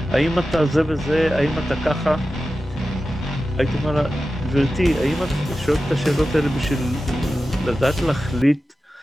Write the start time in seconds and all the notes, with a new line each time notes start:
Already playing: F#2 B3 F#4 B4
0.09 B0 B1 F#2 B2
0.54 G1 G2 D3
0.70 B0 B1 F#2
0.98 F#1 F#2 C#3 F#3
1.43 B0 B1 F#2 B2
1.87 A1 A2 E3
2.03 B0 B1 F#2
2.18 B0 B1 F#2
2.32 E1 E2 B2
2.47 B0 B1 F#2
2.76 B0 B1 F#2
2.91 B0 B1 F#2
3.06 B0 B1 F#2
3.21 F#1 F#2 C#3
3.36 B0 B1 F#2
3.65 B0 B1 F#2
3.81 B0 B1 F#2
3.96 B0 B1 F#2
4.11 D1 D2 A2
4.26 B0 B1 F#2
4.56 B0 B1 F#2
4.70 B0 B1 F#2
4.85 B0 B1 F#2 B2, kick, open hi-hat
5.30 G1 G2 D3, kick, snare
5.45 B0 B1 F#2, open hi-hat
5.74 F#1 F#2 C#3 F#3, kick
6.04 snare, open hi-hat
6.18 B0 B1 F#2 B2, kick
6.63 A1 A2 E3, kick, open hi-hat
6.78 B0 B1 F#2
6.93 B0 B1 F#2
7.07 E1 E2 B2, kick
7.22 B0 B1 F#2, kick, open hi-hat
7.52 B0 B1 F#2, kick
7.66 B0 B1 F#2
7.82 B0 B1 F#2, open hi-hat
7.97 F#1 F#2 C#3, kick
8.12 B0 B1 F#2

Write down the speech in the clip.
האם אתה זה וזה? האם אתה ככה? הייתי אומר לה, גברתי, האם את שואלת את השאלות האלה בשביל לדעת להחליט